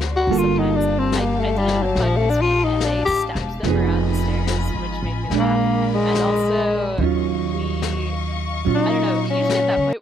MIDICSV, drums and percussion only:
0, 0, Header, 1, 2, 480
1, 0, Start_track
1, 0, Tempo, 835655
1, 169, Time_signature, 4, 2, 24, 8
1, 5703, End_track
2, 0, Start_track
2, 0, Title_t, "Drums"
2, 4, Note_on_c, 9, 38, 26
2, 61, Note_off_c, 9, 38, 0
2, 164, Note_on_c, 9, 25, 32
2, 645, Note_on_c, 9, 38, 42
2, 645, Note_on_c, 9, 44, 50
2, 703, Note_off_c, 9, 38, 0
2, 703, Note_off_c, 9, 44, 0
2, 964, Note_on_c, 9, 38, 28
2, 1022, Note_off_c, 9, 38, 0
2, 1126, Note_off_c, 9, 25, 0
2, 1126, Note_on_c, 9, 25, 34
2, 1126, Note_on_c, 9, 38, 32
2, 1183, Note_off_c, 9, 38, 0
2, 1612, Note_on_c, 9, 38, 45
2, 1612, Note_on_c, 9, 44, 53
2, 1669, Note_off_c, 9, 38, 0
2, 1669, Note_off_c, 9, 44, 0
2, 1929, Note_on_c, 9, 38, 26
2, 1986, Note_off_c, 9, 38, 0
2, 2088, Note_off_c, 9, 25, 0
2, 2088, Note_on_c, 9, 25, 35
2, 2088, Note_on_c, 9, 38, 32
2, 2145, Note_off_c, 9, 38, 0
2, 2570, Note_on_c, 9, 38, 42
2, 2570, Note_on_c, 9, 44, 49
2, 2627, Note_off_c, 9, 38, 0
2, 2627, Note_off_c, 9, 44, 0
2, 3049, Note_off_c, 9, 25, 0
2, 3049, Note_on_c, 9, 25, 41
2, 3049, Note_on_c, 9, 38, 32
2, 3107, Note_off_c, 9, 38, 0
2, 3532, Note_on_c, 9, 38, 46
2, 3532, Note_on_c, 9, 44, 47
2, 3589, Note_off_c, 9, 38, 0
2, 3589, Note_off_c, 9, 44, 0
2, 4016, Note_off_c, 9, 25, 0
2, 4016, Note_on_c, 9, 25, 33
2, 4493, Note_on_c, 9, 38, 44
2, 4493, Note_on_c, 9, 44, 50
2, 4551, Note_off_c, 9, 38, 0
2, 4551, Note_off_c, 9, 44, 0
2, 4975, Note_off_c, 9, 25, 0
2, 4975, Note_on_c, 9, 25, 43
2, 5454, Note_on_c, 9, 38, 47
2, 5454, Note_on_c, 9, 44, 53
2, 5512, Note_off_c, 9, 38, 0
2, 5512, Note_off_c, 9, 44, 0
2, 5703, Note_off_c, 9, 25, 0
2, 5703, End_track
0, 0, End_of_file